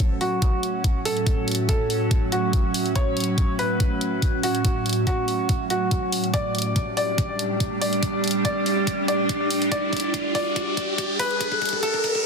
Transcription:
Already playing: A2 F#3 C#4 F#4 A4
0.21 F#4, open hi-hat
0.42 kick, closed hi-hat
0.63 closed hi-hat
0.84 kick, closed hi-hat
1.05 A4, open hi-hat
1.17 closed hi-hat
1.26 kick, closed hi-hat
1.48 closed hi-hat
1.51 closed hi-hat
1.55 closed hi-hat
1.69 A4, kick, closed hi-hat
1.90 open hi-hat
2.11 kick, closed hi-hat
2.32 F#4, closed hi-hat
2.53 kick, closed hi-hat
2.74 open hi-hat
2.86 closed hi-hat
2.96 C#5, kick, closed hi-hat
3.17 closed hi-hat
3.20 closed hi-hat
3.24 closed hi-hat
3.38 kick, closed hi-hat
3.59 B4, open hi-hat
3.80 kick, closed hi-hat
4.01 closed hi-hat
4.22 kick, closed hi-hat
4.43 F#4, open hi-hat
4.55 closed hi-hat
4.65 kick, closed hi-hat
4.86 closed hi-hat
4.89 closed hi-hat
4.93 closed hi-hat
5.07 F#4, kick, closed hi-hat
5.28 open hi-hat
5.49 kick, closed hi-hat
5.70 F#4, closed hi-hat
5.91 kick, closed hi-hat
6.12 open hi-hat
6.24 closed hi-hat
6.34 G3 D4 G4 D5, kick, closed hi-hat, riser
6.55 closed hi-hat
6.58 closed hi-hat
6.62 closed hi-hat
6.76 kick, closed hi-hat
6.97 D5, open hi-hat
7.18 kick, closed hi-hat
7.39 closed hi-hat
7.60 kick, closed hi-hat
7.81 D5, open hi-hat
7.93 closed hi-hat
8.03 kick, closed hi-hat
8.24 closed hi-hat
8.28 closed hi-hat
8.31 closed hi-hat
8.45 D5, kick, closed hi-hat
8.66 open hi-hat
8.87 kick, closed hi-hat
9.08 D5, closed hi-hat
9.29 kick, closed hi-hat
9.51 open hi-hat
9.62 closed hi-hat
9.72 D5, kick, closed hi-hat
9.93 kick, closed hi-hat
9.97 closed hi-hat
10.00 closed hi-hat
10.14 kick, closed hi-hat
10.35 D5, kick, open hi-hat
10.56 kick, closed hi-hat
10.77 kick, closed hi-hat
10.98 kick, closed hi-hat
11.19 B4, kick, open hi-hat
11.31 closed hi-hat
11.41 kick, closed hi-hat
11.52 kick
11.62 kick, closed hi-hat
11.65 closed hi-hat
11.69 closed hi-hat
11.73 kick
11.83 A4, kick, closed hi-hat
11.94 kick
12.04 kick, open hi-hat
12.15 kick

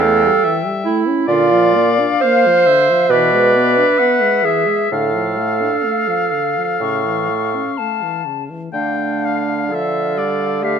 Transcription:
Already playing: E2 A4 G5
0.00 A3 F5
0.24 G3
0.44 E3 E5
0.66 G3
0.85 A3 E4
1.08 C#4
1.28 A#2 D3 F4 D5 F5
1.51 F3
1.75 A#3
1.99 D4
2.21 A#3 C5 F5
2.46 F3
2.67 D3 E5
2.90 F3
3.09 B2 E3 B4 D5 E5
3.33 G#3
3.55 B3
3.77 D4
3.99 B3 F#5
4.22 G#3
4.44 E3 G#4 E5
4.66 G#3
4.91 A2 D3 A4 F5
5.13 F3
5.37 A3
5.62 D4
5.85 A3 F5
6.08 F3
6.33 D3
6.57 F3
6.80 A2 C#3 C#6
7.05 E3
7.30 A3
7.55 C#4
7.77 A3 A5
8.02 E3
8.26 C#3
8.50 E3
8.72 D3 A3 D4 F5 G5
9.25 F5
9.72 F3 A4 E5 F5
10.17 G3 D5
10.62 A3 G4 E5 F5

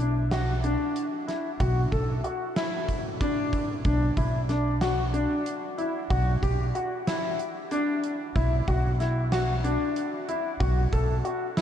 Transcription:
Already playing: B1
0.00 D4
0.31 F#4, snare, closed hi-hat
0.64 D4, closed hi-hat
0.96 closed hi-hat
1.28 E4, snare, closed hi-hat
1.60 B1 F#4, kick, closed hi-hat
1.92 B1 A4, kick, closed hi-hat
2.24 F#4, closed hi-hat
2.56 E4, snare, closed hi-hat
2.89 kick, closed hi-hat
3.21 D4, kick, closed hi-hat
3.53 kick, closed hi-hat
3.85 B1 D4, kick, closed hi-hat
4.17 B1 E4, kick, closed hi-hat
4.49 D4, snare, closed hi-hat
4.81 F#4, snare, closed hi-hat
5.14 D4, closed hi-hat
5.46 closed hi-hat
5.78 E4, closed hi-hat
6.10 B1 F#4, kick, closed hi-hat
6.42 B1 G4, kick, closed hi-hat
6.75 F#4, closed hi-hat
7.07 E4, snare, closed hi-hat
7.39 closed hi-hat
7.71 D4, closed hi-hat
8.04 closed hi-hat
8.35 B1 E4, kick, closed hi-hat
8.68 B1 F#4, kick, closed hi-hat
9.00 E4, snare, closed hi-hat
9.32 F#4, snare, closed hi-hat
9.64 D4, closed hi-hat
9.96 closed hi-hat
10.29 E4, closed hi-hat
10.60 B1 F#4, kick, closed hi-hat
10.93 B1 A4, kick, closed hi-hat
11.25 F#4, closed hi-hat
11.57 E4, snare, closed hi-hat

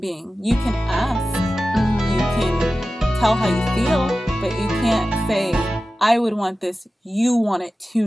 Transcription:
0.51 A1 A2 C#4 E4
0.74 A3
0.92 G#3 A3 D#4 E4 C#5 A5
1.15 C#4 A4
1.34 F#2 A3 C#4 E4 C#5 E5 A5
1.57 A3 A5
1.76 E1 E2 E4 G#5
1.98 B3 E5
2.18 E3 G#3 B3 E4 F#4 D#5 E5 G#5
2.41 E4 C#5
2.60 E3 G#3 B3 E4 F#4 B4 E5 G#5
2.82 B3 F#4 C#5
3.01 B1 B2 F#4 D#5
3.24 B3 C#5
3.43 F#3 B3 D#4 F#4 A4 D#5 B5
3.67 F#4 C#5
3.85 F#3 B3 D#4 F#4 A4 D#5 B5
4.08 D#4 F#4 B4
4.27 A1 A2 E4 C#5
4.50 A3 A4
4.68 E3 A3 C#4 E4 G#4 C#5 A5
4.91 C#4 E4 C#5
5.11 E3 A3 C#4 E4 A4 C#5 A5
5.33 E4
5.53 A1 A2 E3 A3 C#4 E4 C#5 A5
5.57 E4 A4

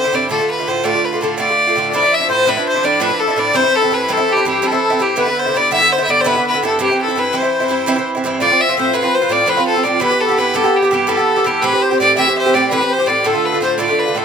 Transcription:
Already playing: C5
0.04 D3 C4 E4
0.12 G2 D3 C4 E4 D5
0.29 A2 D3 A3 F4 A4
0.40 D3 A3 F4
0.51 B4
0.58 D3 A3 F4
0.67 A2 D3 A3 F4 C5
0.84 A2 D3 A3 F4 D5
0.94 D3 A3 F4
1.05 B4
1.13 D3 A3 F4
1.21 A2 D3 A3 F4 A4
1.38 A2 D3 A3 F4 D5
1.49 D3 A3 F4
1.67 D3 A3 F4
1.76 A2 D3 A3 F4
1.90 A2 F3 D5
1.95 D4 E4
2.03 F3 D4 E4
2.12 E5
2.20 F3 D4 E4
2.29 A2 F3 D4 E4 C5
2.41 C5
2.46 A2 F3 D4 E4 B4
2.57 F3 D4 E4
2.66 C5
2.74 F3 D4 E4
2.83 A2 F3 D4 E4 D5
3.00 A2 F3 D4 E4 B4
3.09 F3 D4 E4
3.19 A4
3.28 F3 D4 E4
3.36 A2 F3 D4 E4 D5
3.53 G2 E3 C4 E4 C5
3.64 E3 C4 E4
3.75 A4
3.82 E3 C4 E4
3.91 G2 E3 C4 E4 B4
4.08 G2 E3 C4 E4 A4
4.17 E3 C4 E4
4.30 G4
4.37 E3 C4 E4
4.45 G2 E3 C4 E4 G4
4.62 G2 E3 C4 E4 A4
4.72 E3 C4 E4
4.90 E3 C4 E4
4.99 G2 E3 C4 E4 G4
5.16 G2 D3 B3 E4 B4
5.26 D3 B3 E4
5.39 C5
5.46 D3 B3 E4
5.54 G2 D3 B3 E4 D5
5.71 G2 D3 B3 E4 E5
5.80 D3 B3 E4
5.92 C5
5.98 D3 B3 E4
6.04 G2 E5
6.09 D3 B3 E4 D5
6.20 C5
6.24 G2 D3 B3 E4 B4
6.35 D3 B3 E4
6.47 B4
6.54 D3 B3 E4
6.62 G2 D3 B3 E4 A4
6.79 G2 E3 C4 E4 G4
6.90 E3 C4 E4
7.01 A4
7.08 E3 C4 E4
7.16 G2 E3 C4 E4 B4
7.33 G2 E3 C4 E4 C5
7.37 C5
7.42 E3 C4 E4
7.60 E3 C4 E4
7.68 G2 E3 C4 E4
7.86 G2 E3 C4 E4
7.96 E3 C4 E4
8.15 E3 C4 E4
8.24 G2 E3 C4 E4
8.40 A2 F3 C4 F4 D5
8.50 F3 C4 F4
8.61 E5
8.69 F3 C4 F4
8.77 A2 F3 C4 F4 C5
8.93 A2 F3 C4 F4 B4
9.03 F3 C4 F4
9.15 C5
9.22 F3 C4 F4
9.29 A2 F3 C4 F4 D5
9.46 A2 F3 C4 F4 B4
9.57 F3 C4 F4
9.67 A4
9.76 F3 C4 F4
9.84 A2 F3 C4 F4 D5
10.00 G2 E3 B3 G4 B4
10.11 E3 B3 G4
10.20 A4
10.28 E3 B3 G4
10.37 G2 E3 B3 G4 B4
10.54 G2 E3 B3 G4 A4
10.64 E3 B3 G4
10.74 G4
10.82 E3 B3 G4
10.91 G2 E3 B3 G4
11.02 G4
11.07 G2 E3 B3 G4 A4
11.17 E3 B3 G4
11.36 E3 B3 G4
11.44 G2 E3 B3 G4
11.62 A2 E3 C4 G4 B4
11.72 E3 C4 G4
11.82 C5
11.91 E3 C4 G4
11.99 A2 E3 C4 G4 D5
12.16 A2 E3 C4 G4 E5
12.27 E3 C4 G4
12.38 C5
12.46 E3 C4 G4
12.54 A2 E3 C4 G4 D5
12.71 A2 E3 C4 G4 B4
12.80 E3 C4 G4
12.90 C5
12.99 E3 C4 G4
13.06 A2 E3 C4 G4 D5
13.24 A2 D3 A3 F4 A4
13.33 D3 A3 F4
13.45 B4
13.52 D3 A3 F4
13.61 A2 D3 A3 F4 C5
13.78 A2 D3 A3 F4 D5
13.88 D3 A3 F4
13.99 B4
14.06 D3 A3 F4
14.15 A2 D3 A3 F4 A4

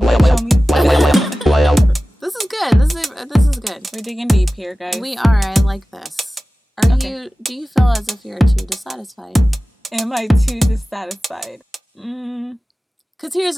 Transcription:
Already playing: A#1
0.20 D2, kick
0.37 closed hi-hat
0.51 kick, closed hi-hat
0.69 D2, closed hi-hat
1.01 closed hi-hat
1.14 snare, closed hi-hat
1.32 closed hi-hat
1.46 D2
1.77 kick, closed hi-hat
1.95 closed hi-hat
2.40 closed hi-hat
2.72 kick
2.90 closed hi-hat
3.04 closed hi-hat
3.35 kick
3.53 closed hi-hat
3.67 closed hi-hat
3.85 closed hi-hat
3.88 closed hi-hat
3.94 closed hi-hat
3.98 closed hi-hat
4.04 closed hi-hat
4.09 closed hi-hat
4.30 kick, closed hi-hat
4.48 closed hi-hat
4.93 closed hi-hat
5.25 kick
5.42 closed hi-hat
5.56 kick, closed hi-hat
6.06 closed hi-hat
6.19 closed hi-hat
6.37 closed hi-hat
6.83 kick, closed hi-hat
7.01 closed hi-hat
7.46 closed hi-hat
7.78 kick
7.95 closed hi-hat
8.09 closed hi-hat
8.41 kick
8.58 closed hi-hat
8.72 closed hi-hat
8.90 closed hi-hat
9.35 kick, closed hi-hat
9.53 closed hi-hat
9.85 closed hi-hat
9.98 closed hi-hat
10.17 closed hi-hat
10.30 kick
10.48 closed hi-hat
10.62 kick, closed hi-hat
11.11 closed hi-hat
11.24 closed hi-hat
11.43 closed hi-hat
11.74 closed hi-hat

